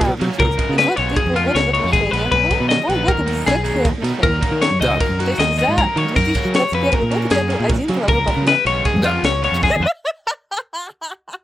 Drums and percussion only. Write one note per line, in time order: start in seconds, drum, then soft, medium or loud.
0.01 kick loud
0.01 ride loud
0.21 snare soft
0.21 ride medium
0.39 kick loud
0.39 ride loud
0.59 kick medium
0.59 ride medium
0.78 snare loud
0.78 ride loud
0.97 snare soft
0.97 ride medium
1.16 kick loud
1.16 ride loud
1.36 ride medium
1.55 snare loud
1.55 ride loud
1.74 ride medium
1.93 kick loud
1.93 snare soft
1.93 ride loud
2.13 snare soft
2.13 ride medium
2.32 kick loud
2.32 crash loud
2.51 kick medium
2.51 ride medium
2.70 snare loud
2.70 ride loud
2.90 snare soft
2.90 ride medium
3.08 kick loud
3.08 ride loud
3.28 ride medium
3.47 snare loud
3.47 ride loud
3.66 ride medium
3.85 kick loud
3.85 ride loud
4.04 ride medium
4.23 kick loud
4.23 ride loud
4.43 kick loud
4.43 ride medium
4.62 snare loud
4.62 ride loud
4.82 ride medium
5.00 kick loud
5.00 ride loud
5.20 snare soft
5.20 ride medium
5.39 snare loud
5.39 ride loud
5.59 snare soft
5.59 ride medium
5.78 kick loud
5.78 ride loud
5.97 ride medium
6.16 kick loud
6.16 crash loud
6.35 kick medium
6.35 ride medium
6.54 snare loud
6.54 ride loud
6.73 ride medium
6.92 kick loud
6.92 ride loud
7.11 ride medium
7.30 snare loud
7.30 ride loud
7.50 snare soft
7.50 ride medium
7.69 kick loud
7.69 ride loud
7.88 snare soft
7.88 ride medium
8.08 kick loud
8.08 ride loud
8.28 kick medium
8.28 ride medium
8.47 snare loud
8.47 ride loud
8.66 snare soft
8.66 ride medium
8.85 kick loud
8.85 snare soft
8.85 ride loud
9.04 ride medium
9.24 snare loud
9.24 ride loud
9.44 snare soft
9.44 ride medium
9.63 kick loud
9.63 snare medium
9.76 mid tom medium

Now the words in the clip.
тоже отличилась. И вот ты полгода в отношениях был, и полгода без секса и отношений. Да, То есть за 2021 год у тебя был один половой партнер. да.